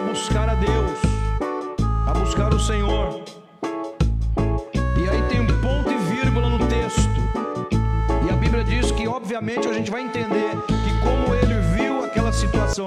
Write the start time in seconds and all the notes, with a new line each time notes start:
Already playing: D4 F#4 A4 B4 D5
0.15 closed hi-hat
0.30 B1, closed hi-hat
0.66 B1 D4 F#4 A4 B4 D5, closed hi-hat
0.87 closed hi-hat
1.04 G#1, kick, cross-stick, closed hi-hat
1.25 closed hi-hat
1.40 D4 F#4 A4 B4 D5, closed hi-hat
1.61 F#4 A4 B4 D5, closed hi-hat
1.78 A1 G#4, closed hi-hat
2.15 E4 G#4 A4 C#5, closed hi-hat
2.37 B1
2.52 A1, kick, cross-stick, closed hi-hat
2.72 closed hi-hat
2.88 E4 G#4 A4 C#5, closed hi-hat
3.11 closed hi-hat
3.26 closed hi-hat
3.63 E4 G#4 A4 C#5, closed hi-hat
3.84 closed hi-hat
4.00 A1, kick, cross-stick, closed hi-hat
4.21 closed hi-hat
4.37 A1 E4 G#4 A4 C#5, closed hi-hat
4.58 A4 C#5, closed hi-hat
4.75 B1 B2 C#5, closed hi-hat
4.96 B2 F#3, kick
5.11 A3 B3 D4 F#4 A4 B4 D5, closed hi-hat
5.33 G#1 G#2 B2 F#3
5.48 A1 A2 B4, kick, cross-stick, closed hi-hat
5.69 B2 F#3, closed hi-hat
5.85 A3 B3 D4 F#4 A4 B4 D5, closed hi-hat
6.07 B2 F#3, closed hi-hat
6.23 B1 B2, closed hi-hat
6.44 B2 F#3
6.60 B1 B2 A3 B3 D4 F#4 A4 B4 D5, closed hi-hat
6.81 B2 F#3, closed hi-hat
6.97 G#1 G#2, kick, cross-stick, closed hi-hat
7.18 B2 F#3, closed hi-hat
7.34 A3 B3 D4 F#4 G#4 A4 B4 D5, closed hi-hat
7.55 B2 F#3 F#4 A4 B4 D5, closed hi-hat
7.72 A1 A2 A4, closed hi-hat
7.93 A2 E3
8.08 A3 C#4 E4 G#4 A4 C#5, closed hi-hat
8.30 B1 A2 B2 E3, cross-stick
8.45 A1 A2, kick, cross-stick, closed hi-hat
8.66 A2 E3, closed hi-hat
8.82 A3 C#4 E4 G#4 A4 C#5, closed hi-hat
9.04 A2 E3, closed hi-hat
9.41 A2 E3
9.57 A3 C#4 E4 G#4 A4 C#5
9.78 A2 E3
9.98 A4
10.15 A2 E3
10.30 A3 C#4 E4 G#4 A4 C#5
10.52 A2 E3 G#4 A4 C#5
10.69 A1 A2 A4, crash
10.89 A2 E3, closed hi-hat
11.05 A3 C#4 E4 G#4 A4 C#5, closed hi-hat
11.26 F#1 F#2 C#5, closed hi-hat
11.42 G#1 G#2 E5, kick, snare, closed hi-hat
11.62 A2 E3, closed hi-hat
11.79 A3 C#4 E4 G#4 A4 C#5, closed hi-hat
12.00 C#4 G#4 E5, closed hi-hat
12.17 A1 A2 C#5, closed hi-hat
12.38 A2 E3, closed hi-hat
12.53 A1 A2 A3 C#4 E4 G#4 A4 B4 C#5, closed hi-hat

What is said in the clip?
buscar a Deus, a buscar o Senhor. E aí tem um ponto e vírgula no texto. E a Bíblia diz que, obviamente, a gente vai entender que, como ele viu aquela situação,